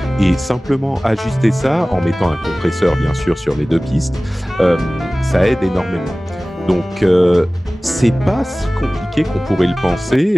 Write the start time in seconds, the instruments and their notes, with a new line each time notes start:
Already playing: grand piano G3 A3 C4 D#4 F4
0.00 upright bass C2, brush sweep, snare
0.04 tenor saxophone C4
0.20 snare
0.31 upright bass D#2, snare, hi-hat pedal
0.51 muted upright bass stroke, snare
0.63 upright bass G2, brush sweep, snare
0.95 upright bass F2, snare, hi-hat pedal
1.15 tenor saxophone A3, snare
1.27 upright bass C3, tenor saxophone G3, brush sweep, snare
1.49 tenor saxophone A3
1.59 upright bass A2, tenor saxophone A#3, snare, hi-hat pedal
1.79 tenor saxophone B3, snare
1.91 upright bass G2, tenor saxophone C4, floor tom
2.02 floor tom
2.12 tenor saxophone E4, floor tom
2.23 upright bass E2, tenor saxophone G4, snare, hi-hat pedal
2.41 grand piano G3 A3 C4 D#4 F4, tenor saxophone A#4, kick, crash
2.54 upright bass F2, brush sweep, snare
2.59 tenor saxophone A4
2.86 upright bass C2, snare, hi-hat pedal
3.05 snare
3.18 upright bass A1, brush sweep, snare
3.50 upright bass A#1, snare, hi-hat pedal
3.69 grand piano G3 A#3 C4 D4 E4, snare
3.82 upright bass C2, brush sweep, snare
4.13 upright bass G1, snare, hi-hat pedal
4.46 upright bass A1, tenor saxophone G4, brush sweep, snare
4.64 grand piano G3 A#3 C4 D4 E4
4.78 upright bass A#1, snare, hi-hat pedal
4.98 tenor saxophone F4, snare
5.11 upright bass C2, tenor saxophone E4, brush sweep, snare
5.29 grand piano G3 A#3 C4 D4 E4, tenor saxophone D4
5.42 upright bass D2, snare, hi-hat pedal
5.47 tenor saxophone C4
5.63 tenor saxophone B3, snare
5.74 upright bass G2, brush sweep, snare
5.79 tenor saxophone A#3
5.93 grand piano G3 A#3 C4 D4 E4
5.97 tenor saxophone A3
6.06 upright bass F2, snare, hi-hat pedal
6.11 tenor saxophone G3
6.26 tenor saxophone F3, snare
6.38 upright bass E2, brush sweep, snare
6.44 tenor saxophone G3
6.57 grand piano E3 G3 B3 D4 E4
6.69 upright bass G2, snare, hi-hat pedal
6.81 snare
6.90 snare
6.91 snare
7.01 upright bass A2, brush sweep, snare
7.20 grand piano G3 A3 C4 C#4 F4
7.33 upright bass F2, snare, hi-hat pedal
7.53 snare
7.65 upright bass D2, brush sweep, snare
7.83 tenor saxophone E3, grand piano F3 A3 C4 D4 E4
7.96 upright bass C2, snare, hi-hat pedal
8.02 tenor saxophone F3
8.20 tenor saxophone G#3
8.29 upright bass D2, brush sweep, snare
8.34 tenor saxophone A3
8.44 tenor saxophone C4
8.54 tenor saxophone E4
8.59 upright bass G1, snare, hi-hat pedal
8.66 tenor saxophone A4
8.80 grand piano F3 A3 C4 D4 E4, tenor saxophone G4
8.92 upright bass A1, brush sweep, snare
8.96 tenor saxophone F4
9.14 tenor saxophone A3
9.24 upright bass G1, snare, hi-hat pedal
9.28 tenor saxophone C4
9.44 tenor saxophone E4, muted upright bass stroke, snare
9.56 upright bass F1, tenor saxophone F4, brush sweep, snare
9.77 tenor saxophone G4
9.88 upright bass A1, tenor saxophone E4, snare, hi-hat pedal
10.07 grand piano G3 A3 B3 D4 F4, tenor saxophone D#4, snare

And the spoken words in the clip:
Et simplement ajuster ça en mettant un compresseur, bien sûr, sur les deux pistes, ça aide énormément. Donc, euh, c'est pas si compliqué qu'on pourrait le penser.